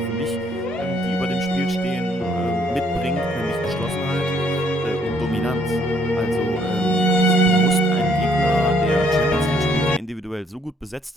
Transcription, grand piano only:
Already playing: F#2 F#4 C#5
0.00 A#4
0.25 C#5
0.52 F#4
0.78 C#5
1.02 A#4
1.27 C#5
1.51 F#4
1.75 C#5
1.98 A#4
2.21 F2
2.45 G#4
2.68 C#5
2.92 B4
3.17 C#5
3.41 G#4
3.64 F#2
3.88 F#4
4.11 A#4
4.34 F#4
4.58 A#4
4.83 F#4
5.07 D#2
5.31 F#4
5.55 A#4
5.81 F#4
6.06 A#4
6.32 F#4
6.58 A#4
6.82 F#4
7.06 A#4
7.29 F#4
7.52 A#4
7.74 F#4
7.98 D2
8.21 G#4
8.42 A#4
8.65 G#4
8.87 A#4
9.09 G#4
9.31 D#2
9.55 F#4
9.80 A#4

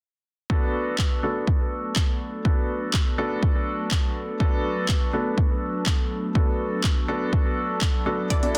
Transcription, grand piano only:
0.50 B3 D4 F#4 A4
1.23 B3 D4 F#4 A4
2.45 B3 D4 F#4 A4
3.18 B3 D4 F#4 A4
4.40 B3 D4 F#4 A4
5.13 B3 D4 F#4 A4
6.35 B3 D4 F#4 A4
7.08 B3 D4 F#4 A4
8.06 B3 D4 F#4 A4
8.30 D4 E4 F#4 A4

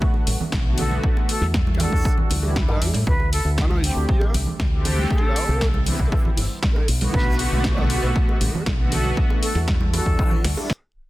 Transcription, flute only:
0.78 A4
1.29 A4
1.80 A4
3.07 B4
3.33 A4
5.11 A4
7.14 B4
8.92 A4
9.43 A4
9.94 A4

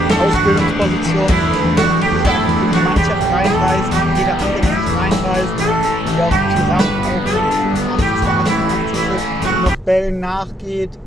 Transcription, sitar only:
0.10 A4
0.34 F#4
0.60 E4
1.31 E4
1.77 F#4
2.02 G4
2.25 E4 A4
2.74 F#4
2.97 G4
3.45 A4
3.92 G4
4.41 D4
4.66 E4
5.59 A4
6.31 G4
6.68 F#4
6.79 B4
7.26 A4
8.02 G4
8.26 F#4
8.48 E4
8.97 E4
9.45 F#4
9.68 G4

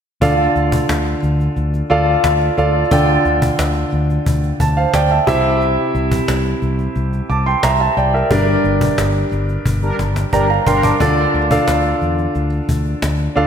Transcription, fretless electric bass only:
0.22 D2
0.56 D2
0.89 D2
1.23 D2
1.57 D2
1.90 D2
2.24 D2
2.58 D2
2.91 D2
3.25 D2
3.59 D2
3.93 D2
4.26 D2
4.60 D2
4.94 D2
5.27 C2
5.95 C2
6.28 C2
6.62 C2
6.96 C2
7.30 C2
7.63 C2
7.97 C2
8.31 G1
8.64 G1
8.98 G1
9.32 G1
9.66 G1
9.99 G1
10.33 G1
10.67 G1
11.00 D2
11.34 D2
11.68 D2
12.02 E2
12.35 D2
12.69 D2
13.03 D2
13.36 D2

